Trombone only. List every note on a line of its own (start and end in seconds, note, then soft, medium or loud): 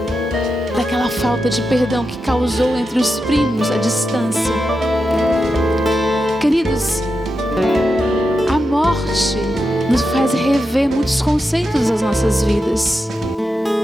0.00 0.10 G#3 medium
0.09 0.31 A#3 medium
0.32 0.71 A#3 medium
0.69 0.83 G#3 medium
0.82 1.18 A#3 medium
1.18 2.10 A3 medium
2.28 2.41 F3 medium
2.42 2.52 E3 soft
2.50 2.87 F3 medium
2.99 3.22 A3 medium
3.22 3.35 A3 medium
3.36 3.47 A3 medium
3.59 4.28 A3 medium
4.45 4.67 A3 medium
4.68 4.74 A#3 medium
4.80 5.15 C4 medium
5.18 5.56 C4 medium
5.55 6.52 A3 medium
6.63 6.78 F3 medium
6.80 6.89 E3 medium
6.87 7.25 F3 medium
7.37 7.63 A#3 medium
7.61 7.76 D4 medium
7.74 8.00 C4 medium
7.99 8.42 A#3 medium
8.84 9.06 G3 medium
9.07 9.59 G3 medium
9.58 9.95 F3 medium
9.94 10.67 A#3 loud